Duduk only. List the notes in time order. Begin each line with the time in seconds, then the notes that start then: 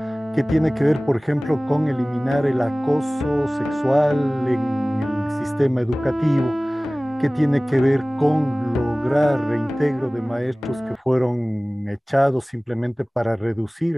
Already playing: A3
0.53 A3
1.36 D4
1.43 C4
1.89 B3
2.32 C4
3.23 D4
4.12 C4
5.04 D4
5.94 E4
6.86 C4
7.31 B3
7.73 D4
7.79 C4
8.76 D4
9.70 C4
9.99 D4
10.07 C4
10.17 B3
10.27 C4
10.63 A3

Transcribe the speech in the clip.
que tiene que ver, por ejemplo, con eliminar el acoso sexual en el sistema educativo, que tiene que ver con lograr reintegro de maestros que fueron echados simplemente para reducir